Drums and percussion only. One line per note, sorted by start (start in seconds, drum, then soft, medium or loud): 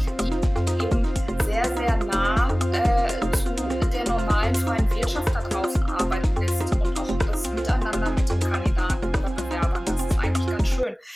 0.07 percussion blips soft
0.07 cabasa soft
0.19 closed hi-hat loud
0.19 ride medium
0.19 cabasa loud
0.19 percussion blips medium
0.32 snare soft
0.32 cabasa soft
0.43 kick loud
0.43 snare loud
0.43 ride medium
0.43 cabasa medium
0.56 snare medium
0.56 cabasa soft
0.67 snare medium
0.67 closed hi-hat loud
0.67 ride medium
0.67 percussion blips soft
0.67 cabasa medium
0.80 cabasa soft
0.80 percussion blips medium
0.91 kick loud
0.91 ride medium
0.91 cabasa medium
1.04 snare soft
1.04 cabasa soft
1.16 kick medium
1.16 closed hi-hat loud
1.16 ride medium
1.16 cabasa medium
1.28 percussion blips soft
1.28 cabasa soft
1.40 kick loud
1.40 cross-stick loud
1.40 snare loud
1.40 ride medium
1.40 cabasa medium
1.40 percussion blips medium
1.53 cabasa soft
1.64 closed hi-hat loud
1.64 ride medium
1.64 percussion blips loud
1.64 cabasa loud
1.76 cabasa soft
1.88 kick loud
1.88 ride medium
1.88 percussion blips soft
1.88 cabasa medium
2.01 cabasa soft
2.01 percussion blips medium
2.12 closed hi-hat loud
2.12 ride medium
2.12 cabasa loud
2.25 cabasa soft
2.37 kick loud
2.37 snare loud
2.37 ride medium
2.37 cabasa medium
2.49 percussion blips soft
2.49 cabasa soft
2.61 closed hi-hat medium
2.61 ride medium
2.61 cabasa medium
2.61 percussion blips medium
2.73 ride soft
2.73 cabasa soft
2.85 kick loud
2.85 ride loud
2.85 cabasa medium
2.98 snare soft
2.98 cabasa soft
3.09 closed hi-hat loud
3.09 ride medium
3.09 percussion blips soft
3.09 cabasa loud
3.22 ride soft
3.22 cabasa soft
3.22 percussion blips medium
3.33 kick loud
3.33 cross-stick loud
3.33 snare loud
3.33 ride loud
3.33 cabasa medium
3.46 cabasa soft
3.58 closed hi-hat loud
3.58 ride medium
3.58 cabasa loud
3.70 snare medium
3.70 percussion blips soft
3.70 cabasa soft
3.82 kick loud
3.82 ride medium
3.82 cabasa medium
3.82 percussion blips medium
3.95 cabasa soft
4.06 closed hi-hat loud
4.06 ride medium
4.06 cabasa medium
4.18 snare soft
4.18 cabasa soft
4.30 kick loud
4.30 snare loud
4.30 ride medium
4.30 percussion blips soft
4.30 cabasa medium
4.42 snare medium
4.42 cabasa soft
4.42 percussion blips medium
4.54 snare medium
4.54 closed hi-hat loud
4.54 ride medium
4.54 cabasa loud
4.67 cabasa soft
4.78 kick loud
4.78 ride loud
4.78 cabasa medium
4.91 snare soft
4.91 percussion blips soft
4.91 cabasa soft
5.03 kick medium
5.03 closed hi-hat loud
5.03 ride medium
5.03 cabasa loud
5.03 percussion blips medium
5.16 cabasa soft
5.27 kick loud
5.27 cross-stick loud
5.27 snare loud
5.27 ride medium
5.27 cabasa medium
5.40 cabasa soft
5.51 closed hi-hat loud
5.51 ride medium
5.51 percussion blips soft
5.51 percussion blips medium
5.51 cabasa loud
5.64 cabasa soft
5.64 percussion blips medium
5.75 kick loud
5.75 ride medium
5.75 cabasa medium
5.89 cabasa soft
5.99 closed hi-hat medium
5.99 ride medium
5.99 percussion blips soft
5.99 cabasa medium
6.12 cabasa soft
6.12 percussion blips medium
6.24 kick loud
6.24 snare loud
6.24 ride medium
6.24 cabasa medium
6.36 cabasa soft
6.48 snare medium
6.48 closed hi-hat medium
6.48 ride medium
6.48 cabasa medium
6.60 ride soft
6.60 percussion blips soft
6.60 cabasa soft
6.72 kick loud
6.72 ride medium
6.72 cabasa medium
6.72 percussion blips medium
6.84 snare soft
6.84 cabasa soft
6.96 closed hi-hat medium
6.96 ride medium
6.96 cabasa medium
7.09 ride soft
7.09 cabasa soft
7.20 kick loud
7.20 cross-stick loud
7.20 snare loud
7.20 ride medium
7.20 percussion blips soft
7.20 cabasa medium
7.33 cabasa soft
7.33 percussion blips medium
7.44 closed hi-hat loud
7.44 ride medium
7.44 cabasa loud
7.57 snare soft
7.57 cabasa soft
7.69 kick loud
7.69 ride medium
7.69 cabasa soft
7.81 percussion blips soft
7.81 cabasa soft
7.93 closed hi-hat medium
7.93 ride medium
7.93 cabasa medium
7.93 percussion blips medium
8.06 snare soft
8.06 cabasa soft
8.17 kick loud
8.17 snare loud
8.17 ride loud
8.17 cabasa medium
8.30 snare medium
8.30 cabasa soft
8.41 closed hi-hat medium
8.41 ride medium
8.41 percussion blips soft
8.41 cabasa medium
8.54 cabasa soft
8.54 percussion blips medium
8.66 kick loud
8.66 ride medium
8.66 cabasa soft
8.78 snare soft
8.78 cabasa soft
8.90 kick medium
8.90 closed hi-hat medium
8.90 ride medium
8.90 cabasa medium
9.03 percussion blips soft
9.03 cabasa soft
9.14 kick loud
9.14 cross-stick loud
9.14 snare loud
9.14 ride medium
9.14 cabasa medium
9.14 percussion blips medium
9.27 cabasa soft
9.38 closed hi-hat medium
9.38 ride medium
9.38 percussion blips medium
9.38 cabasa medium
9.51 cabasa soft
9.62 kick loud
9.62 ride medium
9.62 percussion blips soft
9.62 cabasa medium
9.75 cabasa soft
9.75 percussion blips medium
9.87 closed hi-hat medium
9.87 ride medium
9.87 cabasa medium
9.99 cabasa soft
10.11 kick loud
10.11 snare loud
10.11 ride medium
10.11 cabasa medium
10.24 percussion blips soft
10.24 cabasa soft
10.35 closed hi-hat medium
10.35 ride medium
10.35 cabasa medium
10.35 percussion blips medium
10.48 ride soft
10.48 cabasa soft
10.59 kick loud
10.59 ride loud
10.59 cabasa soft
10.72 snare soft
10.72 cabasa soft